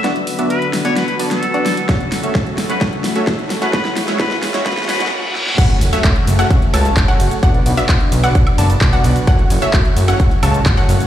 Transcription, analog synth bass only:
\new Staff \with { instrumentName = "Analog synth bass" } { \clef bass \time 4/4 \key fis \minor \tempo 4 = 130 r1 | r1 | r1 | fis,,8 fis,,8 fis,,8 fis,,8 fis,,8 cis,8 fis,,8 fis,,8 |
b,,8 b,,8 b,,8 b,,8 b,,8 fis,,8 b,,8 b,,8 | fis,,8 fis,,8 fis,,8 fis,,8 fis,,8 cis,8 fis,,8 fis,,8 | }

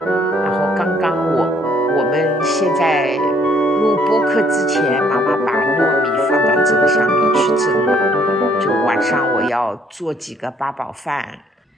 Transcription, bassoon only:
\new Staff \with { instrumentName = "Bassoon" } { \clef bass \time 6/8 \key b \minor \tempo 4. = 77 fis,8 g,4 fis,8 e,8 e,8 | b,4. cis4. | d2. | \key d \major b,16 b,16 b,16 b,16 b,16 b,16 cis16 cis16 cis16 cis16 r16 cis16 |
d16 d16 d16 d16 d16 d16 d16 d16 d16 d16 r16 d16 | g,16 g,16 g,16 g,16 g,16 g,16 gis,16 gis,16 gis,16 gis,16 r16 gis,16 | }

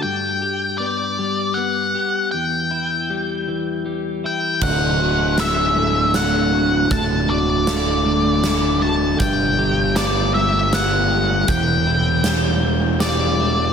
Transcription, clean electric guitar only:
\new Staff \with { instrumentName = "Clean electric guitar" } { \clef bass \time 3/4 \key d \major \tempo 4 = 79 g,8 g'8 b8 g8 b8 g'8 | e,8 e'8 g8 e8 g8 e'8 | d,8 fis'8 d8 a,8 d8 fis'8 | d,8 fis'8 a8 d8 a8 fis'8 |
g,8 g'8 b8 g8 b8 g'8 | e,8 e'8 g8 e8 g8 e'8 | }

